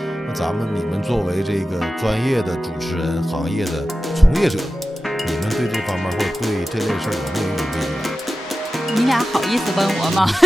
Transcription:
Already playing: D#3 G3 A#3 C4 D#4 G4 A#4 C5 D#5
0.26 A#5
0.35 G#4
0.66 G#4
1.04 C5
1.36 G4
1.81 E3 B3 D#4 E4 F#4 G#4 B4
2.27 B4
2.42 F#4
2.74 F#4
2.97 E4
3.35 C#4
3.66 C#3 D#4 F4 G#4 C5, snare, closed hi-hat, riser
3.89 G#3 C4 D#4 F4, closed hi-hat
4.04 A#4, snare, closed hi-hat
4.35 G#3 C4 D#4 F4 A#4, snare, closed hi-hat
4.50 closed hi-hat
4.59 snare, closed hi-hat
4.73 C#5 D#5
4.82 closed hi-hat
4.96 closed hi-hat
5.05 G#3 C4 D#4 F4 G#4
5.19 closed hi-hat, claves
5.28 snare, closed hi-hat
5.42 closed hi-hat
5.51 G#4, snare, closed hi-hat
5.74 G#3 C4 D#4 F4, closed hi-hat, claves
5.89 closed hi-hat
6.11 G#4, closed hi-hat
6.20 G#3 C4 D#4 F4, snare, closed hi-hat
6.35 closed hi-hat
6.43 G#4, snare, closed hi-hat
6.67 A#4, closed hi-hat
6.81 snare, closed hi-hat
6.89 D#3 G3 A#3 C4
7.04 C5, closed hi-hat
7.13 G4 A#4, snare, closed hi-hat
7.27 closed hi-hat
7.36 A#4, snare, closed hi-hat
7.58 D#3 G3 A#3 C4, snare, closed hi-hat
7.73 C5, closed hi-hat
7.82 snare
8.01 A#5
8.05 D#3 G3 A#3 C4 C5, snare, closed hi-hat
8.19 closed hi-hat
8.28 snare, closed hi-hat
8.43 D#5
8.51 snare, closed hi-hat
8.65 closed hi-hat
8.74 D#3 G3 A#3 C4 A#4, snare
8.88 closed hi-hat, claves
8.97 snare, closed hi-hat
9.11 closed hi-hat
9.20 E3 F#4 G#4 B4, snare, closed hi-hat
9.35 snare
9.43 B3 D#4 F#4 G#4, snare, closed hi-hat, claves
9.58 snare, closed hi-hat
9.67 snare
9.81 B4, snare, closed hi-hat
9.89 B3 D#4 F#4 G#4, snare, closed hi-hat
10.04 snare, closed hi-hat
10.13 F#4, snare, closed hi-hat, reverse cymbal

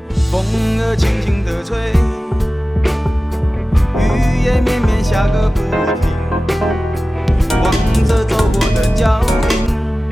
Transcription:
0.17 kick
0.39 open hi-hat
0.54 cross-stick, closed hi-hat
0.84 open hi-hat
0.98 kick, closed hi-hat
1.06 closed hi-hat
1.28 kick, cross-stick, open hi-hat
1.43 closed hi-hat
1.65 closed hi-hat
1.72 open hi-hat
1.87 closed hi-hat
1.95 kick
2.17 open hi-hat
2.32 kick, cross-stick, closed hi-hat
2.61 open hi-hat
2.76 kick, closed hi-hat
2.84 closed hi-hat
3.06 kick, cross-stick, open hi-hat
3.20 closed hi-hat
3.43 kick, closed hi-hat
3.50 open hi-hat
3.65 closed hi-hat
3.72 F1, kick
3.95 F1 G#3 C4 D#4 F4 C5 F5, open hi-hat
4.09 G#3 C4 D#4 F4 C5 F5, cross-stick, closed hi-hat
4.39 D#1, open hi-hat
4.54 G#3 C4 D#4 F4 C5, kick, closed hi-hat
4.61 closed hi-hat
4.83 F1 G#3 C4 D#4 F4 C5, kick, cross-stick, open hi-hat
4.98 closed hi-hat
5.06 D#5
5.20 D#5, closed hi-hat
5.28 open hi-hat
5.43 closed hi-hat
5.72 G#3 C4 D#4 F4 C5
5.87 G#3 C4 D#4 F4 C5
6.32 G#3 C4 D#4 F4 C5
6.61 G#3 C4 D#4 F4 C5
7.28 D#1, kick
7.50 D#1 F#3 A#3 C#4 D#4 A#4 F#5, open hi-hat
7.65 F#3 A#3 C#4 D#4 A#4 F#5, cross-stick, closed hi-hat
7.72 snare
7.95 C#2, open hi-hat
8.09 F#3 A#3 C#4 D#4 A#4, kick, closed hi-hat
8.17 closed hi-hat
8.39 D#1 F#3 A#3 C#4 D#4 A#4, kick, cross-stick, open hi-hat
8.54 closed hi-hat
8.61 D#5, snare
8.76 D#5, closed hi-hat
8.83 D#5, open hi-hat
8.98 closed hi-hat
9.06 kick
9.28 D#1 F#3 A#3 C#4 D#4 A#4 C#5, open hi-hat
9.43 F#3 A#3 C#4 D#4 A#4 C#5, kick, cross-stick, closed hi-hat
9.50 snare

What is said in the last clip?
风儿轻轻地吹，雨也绵绵下个不停。望着走过的脚印，